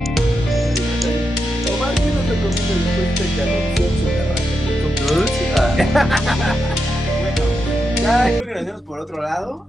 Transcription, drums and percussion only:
0.17 kick medium
0.17 ride soft
0.77 ride soft
1.37 ride soft
1.67 ride soft
1.97 kick medium
1.97 ride soft
2.57 ride soft
3.16 ride soft
3.76 kick medium
3.76 ride soft
4.37 ride soft
4.97 ride soft
5.27 ride soft
5.57 kick medium
5.57 ride soft
6.17 ride soft
6.77 ride soft
7.36 kick medium
7.36 ride soft
7.97 ride soft

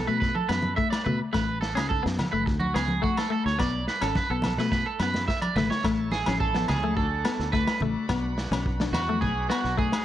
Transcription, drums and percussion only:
0.22 kick medium
0.22 snare soft
0.35 high conga medium
0.49 snare medium
0.49 low agogo medium
0.62 high conga medium
0.78 kick medium
0.92 snare medium
0.92 low agogo medium
1.06 low conga medium
1.34 kick medium
1.34 snare medium
1.34 low agogo medium
1.62 snare medium
1.77 snare medium
1.77 low agogo medium
1.91 kick medium
2.06 snare medium
2.19 snare medium
2.19 high conga medium
2.19 low conga medium
2.19 low agogo medium
2.47 kick medium
2.47 snare soft
2.60 high conga medium
2.76 snare medium
2.76 low agogo medium
2.88 high conga medium
3.04 kick medium
3.17 snare medium
3.17 low agogo medium
3.47 snare soft
3.59 kick medium
3.59 snare soft
3.59 low agogo medium
3.88 snare soft
4.02 snare soft
4.02 low agogo medium
4.15 kick medium
4.15 snare medium
4.15 high conga medium
4.42 snare medium
4.42 high conga medium
4.42 low conga medium
4.42 low agogo medium
4.58 snare soft
4.72 kick medium
4.72 snare medium
5.00 snare medium
5.00 low agogo medium
5.14 snare medium
5.14 high conga medium
5.28 kick medium
5.28 snare medium
5.42 high conga medium
5.42 low agogo medium
5.56 snare medium
5.56 low conga medium
5.71 snare medium
5.84 kick medium
5.84 snare medium
5.84 low agogo medium
6.11 snare medium
6.11 high conga medium
6.26 snare medium
6.26 high conga medium
6.26 low agogo medium
6.40 kick medium
6.54 snare medium
6.54 high conga medium
6.68 snare medium
6.68 low conga medium
6.68 low agogo medium
6.83 high conga medium
6.97 kick medium
7.25 snare medium
7.25 low agogo medium
7.39 snare soft
7.53 kick medium
7.53 snare soft
7.67 snare medium
7.67 low agogo medium
7.80 low conga medium
8.09 kick medium
8.09 snare medium
8.09 low agogo medium
8.38 snare medium
8.52 snare medium
8.52 high conga medium
8.52 low agogo medium
8.66 kick medium
8.80 snare medium
8.80 high conga medium
8.94 snare medium
8.94 low conga medium
8.94 low agogo medium
9.09 high conga medium
9.22 kick medium
9.50 snare medium
9.50 low agogo medium
9.64 snare soft
9.79 kick medium
9.92 snare medium
9.92 low agogo medium

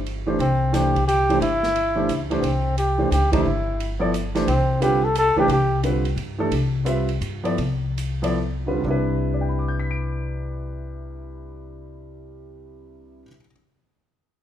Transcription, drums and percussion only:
0.06 ride soft
0.40 ride soft
0.74 snare soft
0.74 hi-hat pedal medium
0.74 ride medium
0.95 kick soft
0.95 ride soft
1.08 hi-hat pedal medium
1.08 ride medium
1.30 ride soft
1.42 ride medium
1.63 snare soft
1.76 ride soft
2.09 hi-hat pedal medium
2.09 ride medium
2.31 ride soft
2.44 ride medium
2.78 hi-hat pedal medium
2.78 ride medium
3.12 hi-hat pedal medium
3.12 ride medium
3.33 kick medium
3.33 ride medium
3.80 ride medium
4.14 hi-hat pedal medium
4.14 ride medium
4.35 snare soft
4.35 ride soft
4.48 ride medium
4.82 hi-hat pedal soft
4.82 ride medium
5.15 hi-hat pedal soft
5.15 ride medium
5.49 ride medium
5.83 hi-hat pedal soft
5.83 ride medium
6.05 ride soft
6.17 ride soft
6.52 ride medium
6.86 hi-hat pedal soft
6.86 ride medium
7.09 ride soft
7.22 hi-hat pedal soft
7.22 ride medium
7.45 ride soft
7.58 ride medium
7.98 hi-hat pedal soft
7.98 ride medium
8.24 ride medium

